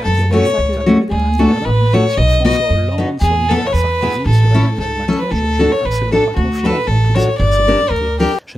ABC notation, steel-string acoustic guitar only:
X:1
M:2/4
L:1/8
Q:"Swing" 1/4=114
K:A
V:1 name="Steel-string acoustic guitar"
z [A,CF] z [A,CF] | z [A,DF] z [A,DF] | z [B,^DF] z [B,DF] | z [B,EA] z [B,EG] |
z [CEA] z [CEA] | [K:D] z [DFA] z [DFA] | z [DFA] z [DFA] | z [DG_B] z [DGB] |]